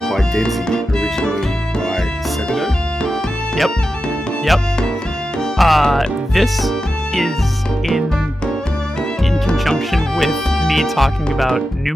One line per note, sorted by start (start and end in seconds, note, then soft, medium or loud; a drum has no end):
0.00 0.10 F4 medium
0.00 0.17 G4 medium
0.00 0.11 A#4 medium
0.00 0.16 G5 loud
0.08 davul high soft
0.18 0.61 A#1 loud
0.18 0.65 F4 medium
0.18 0.64 F5 loud
0.18 davul low medium
0.33 davul high soft
0.44 0.59 A#3 medium
0.44 0.59 D4 soft
0.44 0.60 F4 medium
0.44 0.60 A#4 medium
0.44 davul high medium
0.57 davul high soft
0.67 0.83 A#3 medium
0.67 0.83 D4 medium
0.67 0.83 F4 medium
0.67 0.80 F4 medium
0.67 0.83 A#4 medium
0.67 davul high medium
0.71 0.80 F5 medium
0.88 1.22 D2 medium
0.88 davul low medium
0.93 1.25 E4 medium
0.93 1.25 E5 loud
1.04 davul high soft
1.18 1.36 A3 medium
1.18 1.36 D4 medium
1.18 1.37 F4 medium
1.18 1.37 A4 medium
1.18 davul high medium
1.24 1.48 D4 medium
1.24 1.46 D5 medium
1.43 1.76 A1 loud
1.43 1.75 E4 medium
1.43 1.75 E5 loud
1.43 davul high medium
1.59 davul high soft
1.74 1.90 A3 medium
1.74 1.90 D4 soft
1.74 1.90 F4 medium
1.74 2.02 F4 medium
1.74 1.91 A4 medium
1.74 2.03 F5 loud
1.74 davul high medium
1.87 davul high soft
1.98 2.42 D2 loud
1.98 2.26 E4 medium
1.98 2.26 E5 medium
1.98 davul low medium
2.12 davul high soft
2.25 2.40 A3 medium
2.25 2.40 D4 soft
2.25 2.41 F4 medium
2.25 2.41 A4 medium
2.25 2.55 F5 medium
2.25 davul high medium
2.30 2.53 F4 medium
2.37 davul high soft
2.48 2.63 A3 medium
2.48 2.63 D4 medium
2.48 2.63 F4 medium
2.48 2.75 G4 medium
2.48 2.63 A4 medium
2.48 davul high medium
2.53 2.75 G5 medium
2.69 3.02 D2 medium
2.69 3.05 F4 medium
2.69 davul low medium
2.73 3.06 F5 medium
2.87 davul high soft
3.00 3.16 A3 medium
3.00 3.17 D4 medium
3.00 3.17 F4 medium
3.00 3.29 G4 medium
3.00 3.17 A4 medium
3.00 davul high medium
3.05 3.28 G5 loud
3.24 3.56 A1 loud
3.24 3.59 A4 medium
3.24 3.59 A5 loud
3.24 davul high medium
3.39 davul high soft
3.53 3.71 A3 medium
3.53 3.71 D4 medium
3.53 3.71 F4 medium
3.53 3.71 A4 medium
3.53 davul high medium
3.57 3.83 A#4 medium
3.57 3.80 A#5 loud
3.76 4.22 D2 medium
3.76 3.84 A5 loud
3.76 davul low medium
3.81 3.97 G4 medium
3.81 3.85 A4 medium
3.81 3.96 G5 medium
3.92 4.29 A4 medium
3.92 4.28 A5 medium
3.92 davul high soft
4.04 4.20 A3 medium
4.04 4.21 D4 soft
4.04 4.21 F4 medium
4.04 4.21 A4 medium
4.04 davul high medium
4.16 davul high soft
4.26 4.42 A3 medium
4.26 4.43 D4 medium
4.26 4.43 F4 medium
4.26 4.43 A4 medium
4.26 4.49 A4 medium
4.26 4.49 A5 medium
4.26 davul high medium
4.38 davul high soft
4.48 4.83 G1 medium
4.48 davul low medium
4.52 4.86 F4 medium
4.52 4.84 F5 loud
4.64 davul high soft
4.78 4.96 A#3 medium
4.78 4.96 D4 medium
4.78 4.97 G4 medium
4.78 4.97 A#4 medium
4.78 5.07 E5 medium
4.78 davul high medium
4.84 5.07 E4 medium
5.02 5.37 D2 medium
5.02 5.35 F4 medium
5.02 5.35 F5 medium
5.02 davul high medium
5.19 davul high soft
5.34 5.51 A#3 medium
5.34 5.51 D4 medium
5.34 5.51 G4 medium
5.34 5.61 G4 medium
5.34 5.51 A#4 medium
5.34 5.63 G5 medium
5.34 davul high medium
5.46 davul high soft
5.57 6.02 G1 loud
5.57 5.86 E4 medium
5.57 davul low medium
5.61 5.87 E5 medium
5.71 davul high soft
5.84 6.01 A#3 medium
5.84 6.01 D4 medium
5.84 6.01 G4 soft
5.84 6.02 A#4 medium
5.84 davul high medium
5.96 davul high soft
6.06 6.23 A#3 medium
6.06 6.24 D4 medium
6.06 6.24 G4 medium
6.06 6.24 A#4 medium
6.06 davul high medium
6.29 6.63 G1 medium
6.29 6.63 A4 medium
6.29 6.62 A5 loud
6.29 davul low medium
6.44 davul high soft
6.59 6.77 A#3 medium
6.59 6.78 D4 medium
6.59 6.88 G4 medium
6.59 6.88 G5 medium
6.59 davul high medium
6.63 6.78 G4 medium
6.63 6.78 A#4 medium
6.83 7.18 D2 medium
6.83 7.20 A4 medium
6.83 7.19 A5 loud
6.83 davul high medium
7.00 davul high soft
7.13 7.32 A#3 medium
7.13 davul high medium
7.18 7.32 D4 soft
7.18 7.33 G4 medium
7.18 7.42 A#4 medium
7.18 7.33 A#4 medium
7.18 7.44 A#5 medium
7.27 davul high soft
7.38 7.82 G1 loud
7.38 7.67 G4 medium
7.38 davul low medium
7.42 7.68 G5 medium
7.51 davul high soft
7.66 7.82 A#3 soft
7.66 7.82 D4 soft
7.66 7.83 G4 soft
7.66 7.83 A#4 medium
7.66 davul high medium
7.77 davul high soft
7.88 8.04 A#3 medium
7.88 8.04 D4 medium
7.88 8.05 G4 medium
7.88 8.05 A#4 medium
7.88 davul high medium
8.11 8.44 G1 medium
8.11 8.24 D4 loud
8.11 8.25 D5 medium
8.11 davul low medium
8.28 davul high soft
8.40 8.57 A#3 medium
8.40 8.67 C#4 medium
8.40 8.58 D4 medium
8.40 8.58 G4 medium
8.40 8.58 A#4 medium
8.40 8.65 C#5 medium
8.40 davul high medium
8.63 8.98 D2 loud
8.63 8.95 D4 medium
8.63 8.97 D5 loud
8.63 davul high medium
8.83 davul high soft
8.94 9.12 A#3 medium
8.94 9.12 D4 medium
8.94 9.23 E4 medium
8.94 9.12 G4 medium
8.94 9.19 E5 medium
8.94 davul high medium
8.99 9.13 A#4 medium
9.10 davul high soft
9.17 9.62 G1 loud
9.17 9.47 C#4 medium
9.17 9.45 C#5 loud
9.22 davul low loud
9.36 davul high soft
9.44 9.61 A#3 medium
9.44 9.71 D4 medium
9.44 9.62 D4 medium
9.44 9.62 G4 medium
9.44 9.62 A#4 medium
9.44 9.69 D5 loud
9.49 davul high medium
9.59 davul high soft
9.68 9.84 A#3 medium
9.68 9.84 D4 medium
9.68 9.90 F4 medium
9.68 9.84 G4 medium
9.68 9.85 A#4 medium
9.68 9.88 F5 medium
9.68 davul high medium
9.89 10.24 G1 medium
9.89 9.99 G4 loud
9.89 10.00 G5 loud
9.93 davul low medium
9.97 10.08 A4 medium
9.97 10.07 A5 medium
10.06 11.49 G4 loud
10.06 11.48 G5 loud
10.06 davul high soft
10.22 10.38 A#3 medium
10.22 10.38 D4 medium
10.22 10.39 G4 medium
10.22 10.39 A#4 medium
10.22 davul high medium
10.36 davul high soft
10.45 10.78 D2 loud
10.45 davul high medium
10.62 davul high soft
10.76 10.92 A#3 medium
10.76 10.92 D4 medium
10.76 10.93 G4 medium
10.76 10.93 A#4 medium
10.76 davul high medium
10.89 davul high soft
11.00 11.43 G1 medium
11.00 davul low medium
11.16 davul high soft
11.27 11.42 A#3 medium
11.27 11.43 D4 soft
11.27 11.43 G4 medium
11.27 11.43 A#4 medium
11.27 davul high medium
11.39 davul high soft
11.49 11.65 A#3 medium
11.49 11.65 D4 medium
11.49 11.65 G4 medium
11.49 11.66 A#4 medium
11.49 davul high medium
11.61 davul high soft
11.71 11.89 G1 medium
11.71 davul low medium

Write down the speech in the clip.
by Deadsy, originally by Sebadoh. Yep. Yep. Uh, this is in in conjunction with me talking about nu